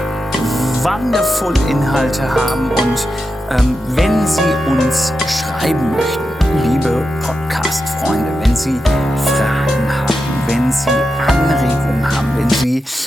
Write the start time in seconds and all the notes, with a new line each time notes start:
Already playing: G#1 D#3 G#3 C4 G#4 A#4 C5
0.32 D#3 G#3 C4, cross-stick, closed hi-hat
0.74 closed hi-hat
1.13 D#5, closed hi-hat
1.55 G#1 D#3 G#3 C4, kick, closed hi-hat
1.94 C5, closed hi-hat
2.36 A#4, closed hi-hat
2.71 A#4
2.77 G#4, cross-stick, closed hi-hat
3.18 closed hi-hat
3.58 kick, closed hi-hat
3.98 D#2 F3 G3 D#4 D#5, kick, closed hi-hat
4.38 C#5, closed hi-hat
4.78 C5, closed hi-hat
5.19 cross-stick, closed hi-hat
5.60 F3 G3 D#4, closed hi-hat
5.93 A4
5.98 A#4, closed hi-hat
6.40 D#2 F3 G3 D#4 G4, kick, closed hi-hat
6.82 closed hi-hat
7.23 closed hi-hat
7.63 cross-stick, closed hi-hat
8.05 F3 G3 D#4, closed hi-hat
8.45 kick, closed hi-hat
8.85 C#2 F3 G#3 C#4 D#5, kick, closed hi-hat
9.27 C#5, closed hi-hat
9.67 C5, closed hi-hat
10.08 snare, closed hi-hat
10.49 closed hi-hat
10.87 C#5, closed hi-hat
11.28 C#2 F3 G#3 C#4 F5, kick, closed hi-hat
11.69 closed hi-hat
12.10 snare, closed hi-hat
12.50 snare, closed hi-hat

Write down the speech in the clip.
wonderful Inhalte haben. Und ähm, wenn Sie uns schreiben möchten, liebe Podcast-Freunde, wenn Sie Fragen haben, wenn Sie Anregungen haben, wenn Sie